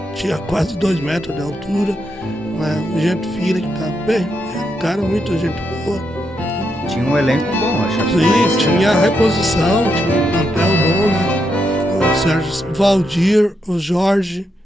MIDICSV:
0, 0, Header, 1, 5, 480
1, 0, Start_track
1, 0, Key_signature, 0, "major"
1, 0, Tempo, 472069
1, 821, Time_signature, 3, 2, 24, 8
1, 3684, Tempo, 460829
1, 9924, Tempo, 473560
1, 11364, Tempo, 489396
1, 13617, End_track
2, 0, Start_track
2, 0, Title_t, "Violin"
2, 0, Program_c, 0, 40
2, 0, Note_on_c, 0, 71, 60
2, 336, Note_off_c, 0, 71, 0
2, 346, Note_on_c, 0, 71, 61
2, 584, Note_on_c, 0, 74, 70
2, 599, Note_off_c, 0, 71, 0
2, 820, Note_on_c, 0, 76, 62
2, 836, Note_off_c, 0, 74, 0
2, 1296, Note_off_c, 0, 76, 0
2, 1301, Note_on_c, 0, 77, 59
2, 1382, Note_off_c, 0, 77, 0
2, 1549, Note_on_c, 0, 79, 60
2, 1630, Note_off_c, 0, 79, 0
2, 1784, Note_on_c, 0, 81, 60
2, 2008, Note_off_c, 0, 81, 0
2, 2014, Note_on_c, 0, 79, 67
2, 2259, Note_on_c, 0, 72, 58
2, 2275, Note_off_c, 0, 79, 0
2, 2576, Note_off_c, 0, 72, 0
2, 2583, Note_on_c, 0, 74, 57
2, 2733, Note_on_c, 0, 76, 66
2, 2748, Note_off_c, 0, 74, 0
2, 2972, Note_off_c, 0, 76, 0
2, 2977, Note_on_c, 0, 74, 59
2, 3199, Note_off_c, 0, 74, 0
2, 3205, Note_on_c, 0, 72, 52
2, 3286, Note_off_c, 0, 72, 0
2, 3440, Note_on_c, 0, 76, 71
2, 3675, Note_off_c, 0, 76, 0
2, 3683, Note_on_c, 0, 77, 64
2, 4151, Note_off_c, 0, 77, 0
2, 4158, Note_on_c, 0, 79, 75
2, 4241, Note_off_c, 0, 79, 0
2, 4406, Note_on_c, 0, 81, 81
2, 4638, Note_on_c, 0, 83, 79
2, 4653, Note_off_c, 0, 81, 0
2, 4883, Note_off_c, 0, 83, 0
2, 4888, Note_on_c, 0, 81, 86
2, 4971, Note_off_c, 0, 81, 0
2, 5120, Note_on_c, 0, 72, 60
2, 5453, Note_on_c, 0, 74, 68
2, 5469, Note_off_c, 0, 72, 0
2, 5613, Note_on_c, 0, 76, 77
2, 5629, Note_off_c, 0, 74, 0
2, 6085, Note_off_c, 0, 76, 0
2, 6562, Note_on_c, 0, 77, 90
2, 6800, Note_on_c, 0, 81, 80
2, 6815, Note_off_c, 0, 77, 0
2, 7034, Note_off_c, 0, 81, 0
2, 7052, Note_on_c, 0, 79, 95
2, 7136, Note_off_c, 0, 79, 0
2, 7278, Note_on_c, 0, 81, 94
2, 7507, Note_off_c, 0, 81, 0
2, 7516, Note_on_c, 0, 83, 85
2, 7600, Note_off_c, 0, 83, 0
2, 7750, Note_on_c, 0, 81, 113
2, 7984, Note_off_c, 0, 81, 0
2, 7994, Note_on_c, 0, 81, 96
2, 8078, Note_off_c, 0, 81, 0
2, 8233, Note_on_c, 0, 84, 103
2, 8316, Note_off_c, 0, 84, 0
2, 8474, Note_on_c, 0, 83, 121
2, 8705, Note_on_c, 0, 84, 119
2, 8721, Note_off_c, 0, 83, 0
2, 8938, Note_off_c, 0, 84, 0
2, 8944, Note_on_c, 0, 72, 105
2, 9027, Note_off_c, 0, 72, 0
2, 9197, Note_on_c, 0, 74, 119
2, 9433, Note_off_c, 0, 74, 0
2, 9438, Note_on_c, 0, 76, 104
2, 9919, Note_on_c, 0, 77, 108
2, 9935, Note_off_c, 0, 76, 0
2, 10166, Note_on_c, 0, 79, 127
2, 10181, Note_off_c, 0, 77, 0
2, 10242, Note_off_c, 0, 79, 0
2, 10249, Note_on_c, 0, 76, 101
2, 10394, Note_off_c, 0, 76, 0
2, 10400, Note_on_c, 0, 74, 104
2, 10481, Note_off_c, 0, 74, 0
2, 10649, Note_on_c, 0, 77, 116
2, 10730, Note_off_c, 0, 77, 0
2, 10887, Note_on_c, 0, 76, 125
2, 11589, Note_off_c, 0, 76, 0
2, 11613, Note_on_c, 0, 72, 105
2, 11691, Note_off_c, 0, 72, 0
2, 11847, Note_on_c, 0, 74, 94
2, 12321, Note_off_c, 0, 74, 0
2, 12333, Note_on_c, 0, 76, 93
2, 12596, Note_off_c, 0, 76, 0
2, 13617, End_track
3, 0, Start_track
3, 0, Title_t, "Violin"
3, 0, Program_c, 1, 40
3, 0, Note_on_c, 1, 67, 56
3, 555, Note_off_c, 1, 67, 0
3, 1295, Note_on_c, 1, 67, 51
3, 2254, Note_on_c, 1, 69, 48
3, 2269, Note_off_c, 1, 67, 0
3, 3682, Note_off_c, 1, 69, 0
3, 3688, Note_on_c, 1, 65, 55
3, 4629, Note_off_c, 1, 65, 0
3, 4651, Note_on_c, 1, 74, 62
3, 5140, Note_on_c, 1, 72, 64
3, 5156, Note_off_c, 1, 74, 0
3, 5604, Note_on_c, 1, 67, 68
3, 5620, Note_off_c, 1, 72, 0
3, 6078, Note_off_c, 1, 67, 0
3, 6084, Note_on_c, 1, 71, 74
3, 6552, Note_on_c, 1, 69, 64
3, 6568, Note_off_c, 1, 71, 0
3, 7037, Note_on_c, 1, 74, 80
3, 7053, Note_off_c, 1, 69, 0
3, 7510, Note_off_c, 1, 74, 0
3, 7517, Note_on_c, 1, 71, 84
3, 7983, Note_off_c, 1, 71, 0
3, 7988, Note_on_c, 1, 72, 88
3, 8459, Note_off_c, 1, 72, 0
3, 8471, Note_on_c, 1, 71, 90
3, 8952, Note_on_c, 1, 69, 81
3, 8968, Note_off_c, 1, 71, 0
3, 9420, Note_on_c, 1, 67, 92
3, 9436, Note_off_c, 1, 69, 0
3, 10390, Note_off_c, 1, 67, 0
3, 10397, Note_on_c, 1, 65, 90
3, 10864, Note_off_c, 1, 65, 0
3, 10870, Note_on_c, 1, 64, 85
3, 11348, Note_off_c, 1, 64, 0
3, 11356, Note_on_c, 1, 67, 96
3, 11826, Note_off_c, 1, 67, 0
3, 11831, Note_on_c, 1, 71, 82
3, 12075, Note_off_c, 1, 71, 0
3, 12321, Note_on_c, 1, 67, 82
3, 12589, Note_off_c, 1, 67, 0
3, 13617, End_track
4, 0, Start_track
4, 0, Title_t, "Grand piano"
4, 0, Program_c, 2, 0
4, 0, Control_c, 2, 64, 127
4, 0, Note_on_c, 2, 43, 66
4, 0, Note_on_c, 2, 55, 44
4, 0, Note_on_c, 2, 62, 45
4, 0, Note_on_c, 2, 74, 45
4, 293, Note_off_c, 2, 55, 0
4, 296, Note_off_c, 2, 62, 0
4, 297, Note_off_c, 2, 74, 0
4, 335, Note_on_c, 2, 62, 34
4, 336, Note_on_c, 2, 55, 37
4, 342, Note_on_c, 2, 74, 42
4, 782, Note_off_c, 2, 55, 0
4, 782, Note_off_c, 2, 62, 0
4, 785, Note_off_c, 2, 74, 0
4, 825, Note_on_c, 2, 36, 52
4, 825, Note_on_c, 2, 48, 42
4, 842, Control_c, 2, 64, 0
4, 851, Note_off_c, 2, 43, 0
4, 993, Control_c, 2, 64, 127
4, 1054, Note_off_c, 2, 36, 0
4, 1054, Note_off_c, 2, 48, 0
4, 1055, Note_on_c, 2, 55, 31
4, 1059, Note_on_c, 2, 64, 27
4, 1063, Note_on_c, 2, 72, 34
4, 1270, Note_off_c, 2, 55, 0
4, 1272, Note_off_c, 2, 64, 0
4, 1275, Note_off_c, 2, 72, 0
4, 1281, Note_on_c, 2, 36, 38
4, 1286, Note_on_c, 2, 48, 40
4, 1518, Note_off_c, 2, 36, 0
4, 1521, Note_off_c, 2, 48, 0
4, 1529, Note_on_c, 2, 55, 39
4, 1536, Note_on_c, 2, 64, 40
4, 1540, Note_on_c, 2, 72, 37
4, 1745, Note_off_c, 2, 55, 0
4, 1749, Note_off_c, 2, 64, 0
4, 1751, Note_off_c, 2, 72, 0
4, 1775, Note_on_c, 2, 36, 37
4, 1775, Note_on_c, 2, 48, 38
4, 2001, Note_on_c, 2, 55, 33
4, 2002, Note_on_c, 2, 64, 33
4, 2005, Note_off_c, 2, 36, 0
4, 2005, Note_off_c, 2, 48, 0
4, 2009, Note_on_c, 2, 72, 34
4, 2222, Note_off_c, 2, 55, 0
4, 2222, Note_off_c, 2, 64, 0
4, 2226, Note_off_c, 2, 72, 0
4, 2252, Note_on_c, 2, 33, 56
4, 2255, Note_on_c, 2, 45, 42
4, 2269, Control_c, 2, 64, 0
4, 2450, Control_c, 2, 64, 127
4, 2485, Note_off_c, 2, 33, 0
4, 2487, Note_off_c, 2, 45, 0
4, 2490, Note_on_c, 2, 57, 30
4, 2491, Note_on_c, 2, 64, 30
4, 2493, Note_on_c, 2, 72, 33
4, 2707, Note_off_c, 2, 57, 0
4, 2708, Note_off_c, 2, 64, 0
4, 2709, Note_off_c, 2, 72, 0
4, 2733, Note_on_c, 2, 33, 45
4, 2736, Note_on_c, 2, 45, 48
4, 2965, Note_off_c, 2, 33, 0
4, 2966, Note_off_c, 2, 45, 0
4, 2971, Note_on_c, 2, 57, 43
4, 2975, Note_on_c, 2, 64, 39
4, 2978, Note_on_c, 2, 72, 43
4, 3186, Note_off_c, 2, 57, 0
4, 3188, Note_off_c, 2, 64, 0
4, 3189, Note_off_c, 2, 72, 0
4, 3210, Note_on_c, 2, 33, 40
4, 3210, Note_on_c, 2, 45, 42
4, 3440, Note_off_c, 2, 33, 0
4, 3440, Note_off_c, 2, 45, 0
4, 3458, Note_on_c, 2, 57, 41
4, 3460, Note_on_c, 2, 64, 35
4, 3461, Note_on_c, 2, 72, 43
4, 3666, Note_off_c, 2, 57, 0
4, 3667, Note_off_c, 2, 64, 0
4, 3667, Note_off_c, 2, 72, 0
4, 3690, Note_on_c, 2, 38, 59
4, 3691, Note_on_c, 2, 50, 52
4, 3704, Control_c, 2, 64, 0
4, 3868, Control_c, 2, 64, 127
4, 3920, Note_off_c, 2, 38, 0
4, 3921, Note_off_c, 2, 50, 0
4, 3932, Note_on_c, 2, 57, 32
4, 3934, Note_on_c, 2, 65, 32
4, 3941, Note_on_c, 2, 74, 42
4, 4145, Note_off_c, 2, 57, 0
4, 4146, Note_off_c, 2, 65, 0
4, 4150, Note_off_c, 2, 74, 0
4, 4166, Note_on_c, 2, 38, 44
4, 4166, Note_on_c, 2, 50, 53
4, 4398, Note_off_c, 2, 38, 0
4, 4398, Note_off_c, 2, 50, 0
4, 4405, Note_on_c, 2, 57, 40
4, 4406, Note_on_c, 2, 65, 41
4, 4415, Note_on_c, 2, 74, 47
4, 4621, Note_off_c, 2, 57, 0
4, 4622, Note_off_c, 2, 65, 0
4, 4627, Note_off_c, 2, 74, 0
4, 4642, Note_on_c, 2, 50, 48
4, 4648, Note_on_c, 2, 38, 41
4, 4878, Note_off_c, 2, 50, 0
4, 4881, Note_off_c, 2, 38, 0
4, 4894, Note_on_c, 2, 65, 42
4, 4897, Note_on_c, 2, 57, 43
4, 4904, Note_on_c, 2, 74, 41
4, 5107, Note_off_c, 2, 65, 0
4, 5108, Note_off_c, 2, 57, 0
4, 5113, Note_off_c, 2, 74, 0
4, 5134, Note_on_c, 2, 28, 58
4, 5138, Note_on_c, 2, 40, 66
4, 5148, Control_c, 2, 64, 0
4, 5290, Control_c, 2, 64, 127
4, 5362, Note_off_c, 2, 28, 0
4, 5364, Note_off_c, 2, 40, 0
4, 5375, Note_on_c, 2, 60, 42
4, 5377, Note_on_c, 2, 67, 37
4, 5384, Note_on_c, 2, 72, 38
4, 5585, Note_off_c, 2, 60, 0
4, 5586, Note_off_c, 2, 67, 0
4, 5590, Note_off_c, 2, 72, 0
4, 5604, Note_on_c, 2, 28, 53
4, 5609, Note_on_c, 2, 40, 52
4, 5834, Note_off_c, 2, 28, 0
4, 5837, Note_off_c, 2, 40, 0
4, 5845, Note_on_c, 2, 60, 49
4, 5849, Note_on_c, 2, 67, 47
4, 5855, Note_on_c, 2, 72, 51
4, 6058, Note_off_c, 2, 60, 0
4, 6060, Note_off_c, 2, 67, 0
4, 6064, Note_off_c, 2, 72, 0
4, 6076, Note_on_c, 2, 28, 48
4, 6077, Note_on_c, 2, 40, 48
4, 6309, Note_off_c, 2, 28, 0
4, 6310, Note_off_c, 2, 40, 0
4, 6315, Note_on_c, 2, 60, 48
4, 6320, Note_on_c, 2, 67, 47
4, 6323, Note_on_c, 2, 72, 55
4, 6532, Note_off_c, 2, 60, 0
4, 6534, Note_off_c, 2, 67, 0
4, 6536, Note_off_c, 2, 72, 0
4, 6560, Note_on_c, 2, 41, 65
4, 6561, Note_on_c, 2, 29, 68
4, 6579, Control_c, 2, 64, 0
4, 6737, Control_c, 2, 64, 127
4, 6780, Note_on_c, 2, 62, 41
4, 6788, Note_on_c, 2, 65, 45
4, 6789, Note_off_c, 2, 41, 0
4, 6790, Note_off_c, 2, 29, 0
4, 6792, Note_on_c, 2, 72, 47
4, 7000, Note_off_c, 2, 62, 0
4, 7005, Note_off_c, 2, 65, 0
4, 7007, Note_off_c, 2, 72, 0
4, 7020, Note_on_c, 2, 29, 63
4, 7021, Note_on_c, 2, 41, 63
4, 7256, Note_off_c, 2, 29, 0
4, 7256, Note_off_c, 2, 41, 0
4, 7264, Note_on_c, 2, 62, 58
4, 7269, Note_on_c, 2, 65, 53
4, 7275, Note_on_c, 2, 72, 55
4, 7481, Note_off_c, 2, 62, 0
4, 7483, Note_off_c, 2, 65, 0
4, 7487, Note_off_c, 2, 72, 0
4, 7494, Note_on_c, 2, 31, 61
4, 7494, Note_on_c, 2, 43, 62
4, 7528, Control_c, 2, 64, 0
4, 7682, Control_c, 2, 64, 127
4, 7733, Note_off_c, 2, 31, 0
4, 7733, Note_off_c, 2, 43, 0
4, 7738, Note_on_c, 2, 62, 54
4, 7745, Note_on_c, 2, 65, 51
4, 7746, Note_on_c, 2, 71, 59
4, 7958, Note_off_c, 2, 62, 0
4, 7962, Note_off_c, 2, 65, 0
4, 7963, Note_off_c, 2, 71, 0
4, 7969, Note_on_c, 2, 33, 74
4, 7971, Note_on_c, 2, 45, 77
4, 8006, Control_c, 2, 64, 0
4, 8157, Control_c, 2, 64, 127
4, 8211, Note_off_c, 2, 33, 0
4, 8212, Note_off_c, 2, 45, 0
4, 8219, Note_on_c, 2, 57, 50
4, 8221, Note_on_c, 2, 64, 51
4, 8228, Note_on_c, 2, 72, 57
4, 8439, Note_off_c, 2, 57, 0
4, 8440, Note_off_c, 2, 64, 0
4, 8444, Note_off_c, 2, 72, 0
4, 8455, Note_on_c, 2, 33, 77
4, 8457, Note_on_c, 2, 45, 79
4, 8695, Note_off_c, 2, 33, 0
4, 8696, Note_off_c, 2, 45, 0
4, 8696, Note_on_c, 2, 57, 64
4, 8700, Note_on_c, 2, 64, 68
4, 8701, Note_on_c, 2, 72, 69
4, 8920, Note_off_c, 2, 57, 0
4, 8922, Note_off_c, 2, 64, 0
4, 8923, Note_off_c, 2, 72, 0
4, 8939, Note_on_c, 2, 29, 66
4, 8939, Note_on_c, 2, 41, 73
4, 8971, Control_c, 2, 64, 0
4, 9136, Control_c, 2, 64, 127
4, 9180, Note_off_c, 2, 29, 0
4, 9180, Note_off_c, 2, 41, 0
4, 9183, Note_on_c, 2, 57, 68
4, 9191, Note_on_c, 2, 64, 57
4, 9192, Note_on_c, 2, 72, 62
4, 9406, Note_off_c, 2, 57, 0
4, 9411, Note_off_c, 2, 64, 0
4, 9411, Note_off_c, 2, 72, 0
4, 9434, Note_on_c, 2, 28, 84
4, 9434, Note_on_c, 2, 40, 94
4, 9459, Control_c, 2, 64, 0
4, 9630, Control_c, 2, 64, 127
4, 9671, Note_off_c, 2, 28, 0
4, 9671, Note_off_c, 2, 40, 0
4, 9678, Note_on_c, 2, 55, 52
4, 9684, Note_on_c, 2, 64, 54
4, 9688, Note_on_c, 2, 72, 57
4, 9897, Note_off_c, 2, 55, 0
4, 9901, Note_off_c, 2, 64, 0
4, 9903, Note_off_c, 2, 72, 0
4, 9924, Note_on_c, 2, 28, 82
4, 9925, Note_on_c, 2, 40, 76
4, 10153, Note_off_c, 2, 28, 0
4, 10153, Note_off_c, 2, 40, 0
4, 10161, Note_on_c, 2, 55, 71
4, 10161, Note_on_c, 2, 64, 67
4, 10170, Note_on_c, 2, 72, 77
4, 10375, Note_off_c, 2, 55, 0
4, 10375, Note_off_c, 2, 64, 0
4, 10380, Note_off_c, 2, 72, 0
4, 10403, Note_on_c, 2, 41, 82
4, 10405, Note_on_c, 2, 29, 75
4, 10419, Control_c, 2, 64, 0
4, 10582, Control_c, 2, 64, 127
4, 10633, Note_off_c, 2, 41, 0
4, 10635, Note_off_c, 2, 29, 0
4, 10645, Note_on_c, 2, 57, 59
4, 10646, Note_on_c, 2, 69, 65
4, 10653, Note_on_c, 2, 74, 68
4, 10858, Note_off_c, 2, 57, 0
4, 10859, Note_off_c, 2, 69, 0
4, 10863, Note_off_c, 2, 74, 0
4, 10876, Note_on_c, 2, 31, 86
4, 10879, Note_on_c, 2, 43, 101
4, 10900, Control_c, 2, 64, 0
4, 11060, Control_c, 2, 64, 127
4, 11111, Note_off_c, 2, 31, 0
4, 11112, Note_off_c, 2, 43, 0
4, 11112, Note_on_c, 2, 60, 56
4, 11121, Note_on_c, 2, 67, 52
4, 11127, Note_on_c, 2, 72, 65
4, 11334, Note_off_c, 2, 60, 0
4, 11339, Note_off_c, 2, 67, 0
4, 11342, Note_off_c, 2, 72, 0
4, 11361, Note_on_c, 2, 43, 82
4, 11362, Note_on_c, 2, 31, 78
4, 11591, Note_off_c, 2, 43, 0
4, 11592, Note_off_c, 2, 31, 0
4, 11595, Note_on_c, 2, 60, 68
4, 11602, Note_on_c, 2, 67, 73
4, 11602, Note_on_c, 2, 72, 76
4, 11812, Note_off_c, 2, 60, 0
4, 11816, Note_off_c, 2, 67, 0
4, 11816, Note_off_c, 2, 72, 0
4, 11832, Note_on_c, 2, 43, 80
4, 11833, Note_on_c, 2, 31, 77
4, 11858, Control_c, 2, 64, 0
4, 12036, Control_c, 2, 64, 127
4, 12073, Note_off_c, 2, 43, 0
4, 12074, Note_off_c, 2, 31, 0
4, 12077, Note_on_c, 2, 62, 58
4, 12082, Note_on_c, 2, 65, 56
4, 12086, Note_on_c, 2, 71, 63
4, 12299, Note_off_c, 2, 62, 0
4, 12302, Note_off_c, 2, 65, 0
4, 12304, Note_off_c, 2, 71, 0
4, 12313, Note_on_c, 2, 72, 91
4, 12314, Note_on_c, 2, 60, 88
4, 12314, Note_on_c, 2, 67, 94
4, 12315, Note_on_c, 2, 36, 95
4, 12317, Note_on_c, 2, 48, 99
4, 12317, Note_on_c, 2, 79, 92
4, 12346, Control_c, 2, 64, 0
4, 12539, Control_c, 2, 64, 127
4, 12585, Note_off_c, 2, 72, 0
4, 12586, Note_off_c, 2, 36, 0
4, 12586, Note_off_c, 2, 60, 0
4, 12586, Note_off_c, 2, 67, 0
4, 12587, Note_off_c, 2, 48, 0
4, 12587, Note_off_c, 2, 79, 0
4, 13617, End_track
5, 0, Start_track
5, 0, Title_t, "Cello"
5, 0, Program_c, 3, 42
5, 0, Note_on_c, 3, 59, 48
5, 336, Note_off_c, 3, 59, 0
5, 342, Note_on_c, 3, 47, 59
5, 584, Note_on_c, 3, 50, 50
5, 600, Note_off_c, 3, 47, 0
5, 824, Note_off_c, 3, 50, 0
5, 830, Note_on_c, 3, 52, 56
5, 1291, Note_off_c, 3, 52, 0
5, 1298, Note_on_c, 3, 53, 52
5, 1536, Note_on_c, 3, 55, 57
5, 1551, Note_off_c, 3, 53, 0
5, 1758, Note_off_c, 3, 55, 0
5, 1764, Note_on_c, 3, 57, 63
5, 1845, Note_off_c, 3, 57, 0
5, 2010, Note_on_c, 3, 55, 45
5, 2091, Note_off_c, 3, 55, 0
5, 2242, Note_on_c, 3, 48, 48
5, 2557, Note_off_c, 3, 48, 0
5, 2564, Note_on_c, 3, 50, 47
5, 2629, Note_off_c, 3, 50, 0
5, 2738, Note_on_c, 3, 52, 52
5, 2819, Note_off_c, 3, 52, 0
5, 2959, Note_on_c, 3, 50, 53
5, 3198, Note_off_c, 3, 50, 0
5, 3203, Note_on_c, 3, 48, 54
5, 3445, Note_on_c, 3, 52, 57
5, 3460, Note_off_c, 3, 48, 0
5, 3675, Note_off_c, 3, 52, 0
5, 3681, Note_on_c, 3, 53, 59
5, 4163, Note_on_c, 3, 55, 57
5, 4179, Note_off_c, 3, 53, 0
5, 4405, Note_on_c, 3, 57, 65
5, 4420, Note_off_c, 3, 55, 0
5, 4635, Note_off_c, 3, 57, 0
5, 4641, Note_on_c, 3, 59, 74
5, 4724, Note_off_c, 3, 59, 0
5, 4892, Note_on_c, 3, 57, 54
5, 4975, Note_off_c, 3, 57, 0
5, 5134, Note_on_c, 3, 48, 58
5, 5437, Note_on_c, 3, 50, 57
5, 5453, Note_off_c, 3, 48, 0
5, 5611, Note_on_c, 3, 52, 56
5, 5626, Note_off_c, 3, 50, 0
5, 6083, Note_off_c, 3, 52, 0
5, 6547, Note_on_c, 3, 53, 76
5, 6630, Note_off_c, 3, 53, 0
5, 6796, Note_on_c, 3, 57, 73
5, 6879, Note_off_c, 3, 57, 0
5, 7043, Note_on_c, 3, 55, 78
5, 7279, Note_on_c, 3, 57, 82
5, 7294, Note_off_c, 3, 55, 0
5, 7506, Note_on_c, 3, 59, 91
5, 7521, Note_off_c, 3, 57, 0
5, 7749, Note_on_c, 3, 57, 81
5, 7765, Note_off_c, 3, 59, 0
5, 7977, Note_off_c, 3, 57, 0
5, 7983, Note_on_c, 3, 57, 93
5, 8227, Note_on_c, 3, 60, 100
5, 8242, Note_off_c, 3, 57, 0
5, 8450, Note_off_c, 3, 60, 0
5, 8456, Note_on_c, 3, 59, 96
5, 8681, Note_off_c, 3, 59, 0
5, 8688, Note_on_c, 3, 60, 95
5, 8944, Note_on_c, 3, 48, 93
5, 8960, Note_off_c, 3, 60, 0
5, 9173, Note_off_c, 3, 48, 0
5, 9179, Note_on_c, 3, 50, 78
5, 9426, Note_on_c, 3, 52, 88
5, 9442, Note_off_c, 3, 50, 0
5, 9905, Note_off_c, 3, 52, 0
5, 9911, Note_on_c, 3, 53, 89
5, 9993, Note_off_c, 3, 53, 0
5, 10157, Note_on_c, 3, 55, 87
5, 10189, Note_off_c, 3, 55, 0
5, 10245, Note_on_c, 3, 52, 90
5, 10307, Note_off_c, 3, 52, 0
5, 10392, Note_on_c, 3, 50, 98
5, 10622, Note_off_c, 3, 50, 0
5, 10628, Note_on_c, 3, 53, 95
5, 10709, Note_off_c, 3, 53, 0
5, 10867, Note_on_c, 3, 52, 106
5, 11588, Note_on_c, 3, 48, 90
5, 11603, Note_off_c, 3, 52, 0
5, 11819, Note_off_c, 3, 48, 0
5, 11825, Note_on_c, 3, 50, 84
5, 12310, Note_off_c, 3, 50, 0
5, 12322, Note_on_c, 3, 64, 92
5, 12590, Note_off_c, 3, 64, 0
5, 13617, End_track
0, 0, End_of_file